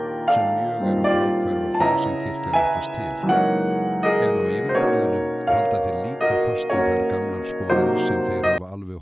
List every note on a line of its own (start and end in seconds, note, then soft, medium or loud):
0.00 1.79 D#2 medium
0.00 0.78 A#2 medium
0.00 1.80 A#3 medium
0.00 1.80 D4 soft
0.00 0.80 F4 medium
0.00 1.04 G4 medium
0.00 1.01 A#4 medium
0.00 0.29 D5 medium
0.00 0.26 F5 medium
0.00 0.32 G5 medium
0.00 1.74 A5 medium
0.28 1.76 A4 medium
0.28 1.03 D5 medium
0.28 1.06 F5 medium
0.79 1.80 A#2 soft
0.79 1.80 G3 soft
0.79 1.81 C4 soft
0.79 1.81 D#4 soft
0.79 1.05 F4 soft
1.04 1.77 F4 medium
1.04 1.76 G4 medium
1.04 1.63 D5 medium
1.74 1.80 A5 medium
1.80 3.24 C#3 medium
1.80 3.29 B3 soft
1.80 3.29 C#4 soft
1.80 3.30 E4 medium
1.80 3.25 D#5 medium
1.80 2.54 E5 medium
1.80 2.50 A#5 medium
2.53 3.25 B4 medium
2.53 3.25 E5 medium
2.53 3.30 G#5 medium
3.23 4.73 F#2 medium
3.23 4.74 C#3 soft
3.27 4.75 E3 soft
3.27 4.76 G#3 soft
3.27 4.03 A#4 medium
3.27 3.98 F#5 medium
3.32 4.74 A#3 soft
3.32 4.77 D#4 medium
3.32 4.73 C#5 medium
4.03 4.73 G#4 medium
4.03 4.73 A#4 medium
4.03 4.60 D#5 medium
4.69 4.75 C5 medium
4.74 7.69 B2 medium
4.74 6.69 A#3 soft
4.74 6.72 C#4 soft
4.74 6.19 F#4 medium
4.74 5.48 A#4 medium
4.74 5.48 C#5 medium
4.79 7.69 D#4 medium
5.47 6.20 A#4 medium
5.47 6.68 C#5 medium
5.47 6.18 F5 medium
6.21 6.70 F#4 medium
6.21 6.70 A#4 medium
6.21 6.67 D#5 medium
6.70 7.69 A#3 soft
6.70 7.66 F#4 soft
6.70 7.66 A#4 medium
6.70 7.40 C#5 medium
6.74 7.71 C#4 soft
7.70 8.58 C3 medium
7.70 8.58 F#3 medium
7.70 8.58 A#3 medium
7.70 8.58 D#4 medium
7.70 8.58 F#4 medium
7.70 8.40 C5 medium
8.43 8.58 D#5 medium